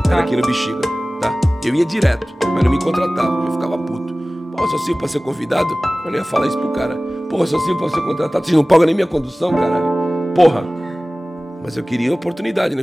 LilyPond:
<<
  \new Staff \with { instrumentName = "Grand piano" } { \time 4/4 \key d \minor \tempo 4 = 76 << { e'''8 d'''8 c'''8 bes''4. \tuplet 3/2 { c'''8 des'''8 ees'''8 } | d'''4~ d'''16 r8 c'''4 r16 \tuplet 3/2 { c'''8 e'''4 } | d'''4. c'''8 d'''4. r8 | <f c' d' a'>1 | } \\ { <a c' d'>4. r4. <ges des' f'>4 | <f c' e'>8 r2. r8 | <a c' d'>1 | r1 | } >> }
  \new DrumStaff \with { instrumentName = "Drums" } \drummode { \time 4/4 <hh bd>8 hh8 <hh ss>8 hh16 <hh bd>16 hh8 <hh bd>16 ss16 <hh ss>16 bd16 hh8 | r4 r4 r4 r4 | r4 r4 r4 r4 | r4 r4 r4 r4 | }
>>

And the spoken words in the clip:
Era Tá. aqui no Bexiga, tá? Eu ia direto, mas não me contratavam. Eu ficava puto. Pô, eu só sirvo pra ser convidado? Eu não ia falar isso pro cara. Eu só sirvo pra ser contratado? Vocês não pagam nem minha condução, caralho? Porra! Mas eu queria oportunidade, né?